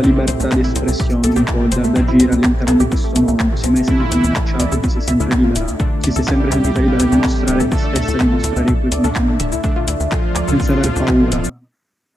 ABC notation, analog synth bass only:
X:1
M:4/4
L:1/16
Q:1/4=125
K:Ddor
V:1 name="Analog synth bass" clef=bass
z2 C,, C,, z2 C,, C,, z2 C,, C,, z2 G,,, C,, | z2 C,, C,, z2 C,, C,, z2 C,, C,, z2 C,, G,,, | z2 D,, D,, z2 D,, D,, z2 D,, D,, z2 D,,, D,, | z2 D,, D,, z2 D,, D,, z2 D,, D,, z2 D,,, D,, |
z2 D,, D,, z2 D,, D,, z2 D,, D,, z2 D,,, D,, | z2 D,, D,, z2 D,, D,, z2 D,, D,, z2 D,,, D,, |]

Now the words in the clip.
libertà di espressione un po' da, da agire all'interno di questo mondo? Si è mai sentita minacciata? Ti sei sempre libera? Ti sei sempre sentita libera di mostrare te stessa, di mostrare i tuoi contenuti? Senza aver paura?